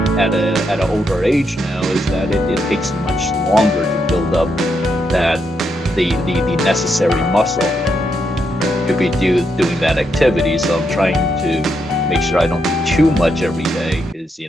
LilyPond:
<<
  \new Staff \with { instrumentName = "Grand piano" } { \time 4/4 \key d \major \tempo 4 = 119 r1 | r8 <b b'>8 <a a'>4 <fis' fis''>4 <d' d''>8 <cis' cis''>8~ | <cis' cis''>4 <b b'>8 <b b'>4 r4. | r8 <b b'>8 <a a'>4 <fis' fis''>4 <d' d''>8 <cis' cis''>8~ |
<cis' cis''>4 b'8 <b b'>4 r4. | r8 <d' d''>4. <fis' fis''>4. <fis' fis''>8 | <g' g''>4 <g' g''>2 r4 | }
  \new Staff \with { instrumentName = "Grand piano" } { \time 4/4 \key d \major <e a cis'>8 r2. r8 | <fis a d'>4. r2 r8 | <g b e'>4. r2 r8 | <d b cis'>8 r4. <d b cis'>8 r4 <g b d'>8~ |
<g b d'>4 <g b d'>8 r2 r8 | <fis a d'>4. <fis a d'>8 r2 | r4. <g b e'>2~ <g b e'>8 | }
  \new Staff \with { instrumentName = "Picked electric bass" } { \clef bass \time 4/4 \key d \major a,,4. a,,8 a,,4 cis,8 cis,8 | d,4. cis,8 d,4. d,8 | e,8. e,16 e,4 e,4. a,,8 | b,,4. a,,8 b,,4. b,,8 |
b,,8. b,,16 b,,4 b,,4. cis,8 | d,4. cis,8 d,4. d,8 | e,8. e,16 e,4 e,4. a,,8 | }
  \new DrumStaff \with { instrumentName = "Drums" } \drummode { \time 4/4 <hh bd>8 hh8 <hc hh sn>8 <hh bd>16 hh16 <hh bd>8 hh16 hh16 sn8 sn16 sn16 | <hh bd>8 <hh bd>8 <hc hh sn>8 hh8 <hh bd>8 hh16 hh16 <hc hh sn>8 hh8 | <hh bd>8 <hh bd>8 <hc hh sn>8 <hh bd>8 <hh bd>8 hh8 <hc hh sn>8 <hh bd sn>8 | <hh bd>8 <hh bd>8 <hc hh sn>8 hh8 <hh bd>8 hh8 <hc hh sn>8 <hh bd>8 |
hh8 <hh bd>8 <hc hh sn>8 hh8 <hh bd>8 hh8 <hc hh sn>8 <hh bd sn>8 | <hh bd>8 <hh bd>8 <hc hh sn>8 hh8 <hh bd>8 hh16 hh16 <hc hh sn>8 hh8 | <hh bd>8 <hh bd>8 <hc hh sn>8 <hh bd>16 hh16 <hh bd>8 hh16 hh16 <hc hh sn>8 <hh bd>8 | }
>>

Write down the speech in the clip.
at a at an older age now is that it, it takes much longer to build up that the the the necessary muscle yeah. to be do doing that activity. So i'm trying to make sure i don't do too much every day because you